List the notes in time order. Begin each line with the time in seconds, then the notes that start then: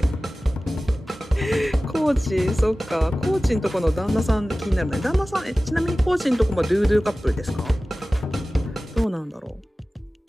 0.03 kick, closed hi-hat, low conga
0.13 high conga
0.24 cross-stick, closed hi-hat
0.35 closed hi-hat
0.46 kick, closed hi-hat
0.56 high conga
0.66 closed hi-hat, low conga
0.77 closed hi-hat, high conga
0.88 kick, closed hi-hat
1.10 cross-stick, closed hi-hat
1.21 cross-stick, closed hi-hat
1.31 kick, closed hi-hat
1.41 high conga
1.52 cross-stick, closed hi-hat, low conga
1.63 closed hi-hat
1.73 kick, closed hi-hat, low conga
1.84 high conga
1.95 cross-stick, closed hi-hat
2.06 closed hi-hat
2.16 kick, closed hi-hat
2.26 high conga
2.37 closed hi-hat, low conga
2.48 cross-stick, closed hi-hat, high conga
2.58 kick, closed hi-hat
2.80 cross-stick, closed hi-hat
2.91 cross-stick, closed hi-hat
3.01 kick, closed hi-hat
3.12 high conga
3.23 cross-stick, closed hi-hat, low conga
3.34 closed hi-hat
3.44 kick, closed hi-hat, low conga
3.55 high conga
3.66 cross-stick, closed hi-hat
3.77 closed hi-hat
3.87 kick, closed hi-hat
3.98 high conga
4.08 closed hi-hat, low conga
4.18 closed hi-hat, high conga
4.29 kick, closed hi-hat
4.50 cross-stick, closed hi-hat, low conga
4.62 cross-stick, closed hi-hat
4.72 kick, closed hi-hat
4.82 high conga
4.93 cross-stick, closed hi-hat, low conga
5.04 closed hi-hat
5.14 kick, closed hi-hat
5.35 cross-stick, closed hi-hat
5.46 closed hi-hat
5.56 kick, closed hi-hat
5.67 high conga
5.77 closed hi-hat, low conga
5.88 cross-stick, closed hi-hat, high conga
5.98 kick, closed hi-hat
6.20 cross-stick, closed hi-hat
6.31 cross-stick, closed hi-hat
6.42 kick, closed hi-hat
6.52 high conga
6.62 cross-stick, closed hi-hat, low conga
6.75 closed hi-hat
6.84 kick, closed hi-hat, low conga
6.94 high conga
7.06 cross-stick, closed hi-hat
7.17 closed hi-hat
7.27 kick, closed hi-hat
7.37 high conga
7.47 closed hi-hat, low conga
7.59 closed hi-hat, high conga
7.69 kick, closed hi-hat
7.91 cross-stick, closed hi-hat
8.02 cross-stick, closed hi-hat
8.12 kick, closed hi-hat
8.23 high conga
8.33 cross-stick, closed hi-hat, low conga
8.44 closed hi-hat
8.55 kick, closed hi-hat, low conga
8.66 high conga
8.76 cross-stick, closed hi-hat
8.87 closed hi-hat
8.97 kick, closed hi-hat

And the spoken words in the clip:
うんコーチ、そっか。コーチんとこの旦那さん気になるね。旦那さん、え、ちなみにコーチんとこもドゥードゥカップルですか？どうなんだろう。